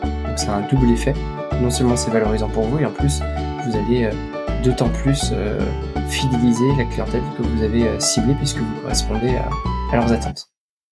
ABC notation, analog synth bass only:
X:1
M:4/4
L:1/8
Q:"Swing" 1/4=162
K:D
V:1 name="Analog synth bass" clef=bass
D,,4 A,,,4 | D,,4 A,,,4 | D,,4 A,,,4 | A,,,2 A,,,2 B,,,2 C,,2 |
D,,4 A,,,4 | D,,4 A,,,4 | A,,,2 A,,,2 B,,,2 C,,2 |]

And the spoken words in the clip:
Donc c'est un double effet. Non seulement c'est valorisant pour vous et en plus vous allez euh, d'autant plus euh, fidéliser la clientèle que vous avez euh, ciblée puisque vous correspondez à, leurs attentes.